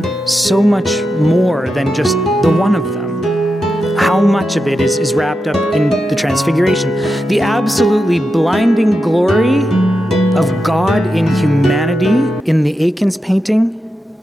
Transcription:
\new Staff \with { instrumentName = "Nylon-string guitar" } { \time 4/4 \key e \major \tempo 4 = 78 << { c''4 b'4~ b'16 a'16 fis'16 gis'16 fis'4 | gis'8 a'16 b'16 cis''4 b'4 cis''16 e''16 dis''8 | cis''8 b'4. gis'4 e'4 | fis'4 b'4 a'4 fis'4 | } \\ { b,8 gis8 <gis e'>8 b8 b,8 fis8 <fis dis'>8 b8 | e8 gis8 <gis e'>8 e'8 gis8 e'8 <gis e'>8 gis8 | cis8 gis8 <gis e'>8 cis'8 gis8 cis'8 gis8 gis8 | a,8 fis8 <fis e'>8 e8 a,8 <fis e'>8 b,8 <a dis'>8 | } >> }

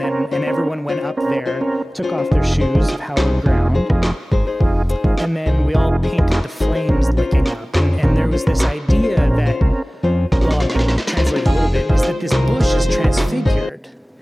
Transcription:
<<
  \new Staff \with { instrumentName = "Violin section" } { \time 4/4 \key f \minor \tempo 4 = 105 r1 | r1 | r1 | r1 |
r1 | aes'16 r8 c''8 r16 bes'8 c''8. r8. ees''16 r16 | }
  \new Staff \with { instrumentName = "Nylon-string guitar" } { \time 4/4 \key f \minor r8 <des' f' c''>16 r8. <des' f' c''>16 r8. <des' f' c''>16 r8. <des' f' c''>16 <des' f' c''>16 | r8 <ees' aes' c''>16 r8. <ees' aes' c''>16 r8. <ees' aes' c''>16 r8. <ees' aes' c''>16 <ees' aes' c''>16 | r8 <ees' aes' c''>16 r8. <ees' aes' c''>16 r8. <ees' aes' c''>16 r8. <ees' aes' c''>16 <ees' aes' c''>16 | r8 <des' f' c''>16 r8. <des' f' c''>16 r8. <des' f' c''>16 r8. <des' f' c''>16 <des' f' c''>16 |
r8 <des' f' c''>16 r8. <des' f' c''>16 r8. <des' f' c''>16 r8. <des' f' c''>16 <des' f' c''>16 | r8 <ees' aes' c''>16 r8. <ees' aes' c''>16 r8. <ees' aes' c''>16 r8. <ees' aes' c''>16 <ees' aes' c''>16 | }
  \new Staff \with { instrumentName = "Tonewheel organ" } { \time 4/4 \key f \minor <c' des' bes'>16 r8 <c' des' bes'>16 r4 <c' des' bes'>16 r8 <c' des' bes'>16 r4 | <ees' f' aes'>16 r8 <ees' f' aes'>16 r4 <ees' f' aes'>16 r8 <ees' f' aes'>16 r4 | <ees' f' aes'>16 r8 <ees' f' aes'>16 r4 <ees' f' aes'>16 r8 <ees' f' aes'>16 r4 | <c' des' bes'>16 r8 <c' des' bes'>16 r4 <c' des' bes'>16 r8 <c' des' bes'>16 r4 |
<c' des' bes'>16 r8 <c' des' bes'>16 r4 <c' des' bes'>16 r8 <c' des' bes'>16 r4 | <ees' f' aes'>16 r8 <ees' f' aes'>16 r4 <ees' f' aes'>16 r8 <ees' f' aes'>16 r4 | }
  \new Staff \with { instrumentName = "Analog synth pad" } { \clef bass \time 4/4 \key f \minor r1 | r1 | r1 | r1 |
r1 | <ees aes f'>1 | }
  \new Staff \with { instrumentName = "Analog synth bass" } { \clef bass \time 4/4 \key f \minor r1 | f,,8. aes,,16 r8 c,8 f,,8. f,,8 r16 aes,,16 r16 | f,,8. aes,,16 r8 c,8 f,,8. f,,8 r16 aes,,16 r16 | bes,,8. des,16 r8 f,8 bes,,8. bes,,8 r16 des,16 r16 |
bes,,8. des,16 r8 f,8 bes,,8. bes,,8 r16 des,16 r16 | f,,8. aes,,16 r8 c,8 f,,8. f,,8 r16 aes,,16 r16 | }
  \new DrumStaff \with { instrumentName = "Drums" } \drummode { \time 4/4 r4 r4 r4 r4 | bd8. bd16 sn8 <hc sn>8 bd8. <bd ss>16 <hc sn>8 bd8 | bd8. bd16 sn4 bd8. <bd ss>16 <hc sn>4 | bd8. bd16 sn8 <hc sn>8 bd8. <bd ss>16 <hc sn>8 bd8 |
bd8. bd16 r4 \tuplet 3/2 { <bd sn>16 sn16 sn16 sn16 sn16 sn16 sn16 sn16 sn16 sn16 sn16 sn16 } | <cymc hh bd>8. bd16 <hh sn>8 <hc sn>8 <hh bd>8. <bd ss>16 <hc hh sn>8 bd8 | }
>>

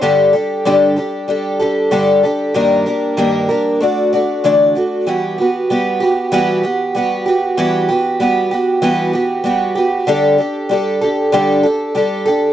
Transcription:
\new Staff \with { instrumentName = "Twelve-string acoustic guitar" } { \time 4/4 \key e \minor \tempo 4 = 96 <g, d g d' g' a'>8 <g d' g' a'>8 <g, d g d' g' a'>8 <g d' g' a'>8 <g d' g' a'>8 <g d' g' a'>8 <g, d g d' g' a'>8 <g d' g' a'>8 | <g, ees g bes d' bes'>8 <g bes d' bes'>8 <g, ees g bes d' bes'>8 <g bes d' bes'>8 <a d' fis' d''>8 <a d' fis' d''>8 <d e a d' fis' d''>8 <a d' fis' d''>8 | <e g b fis' g'>8 <b fis' g'>8 <g b fis' g'>8 <b fis' g'>8 <e g b fis' g'>8 <b fis' g'>8 <g b fis' g'>8 <b fis' g'>8 | <e g b fis' g'>8 <b fis' g'>8 <g b fis' g'>8 <b fis' g'>8 <e g b fis' g'>8 <b fis' g'>8 <g b fis' g'>8 <b fis' g'>8 |
<d g d' g' a'>8 <d' g' a'>8 <g d' g' a'>8 <d' g' a'>8 <d g d' g' a'>8 <d' g' a'>8 <g d' g' a'>8 <d' g' a'>8 | }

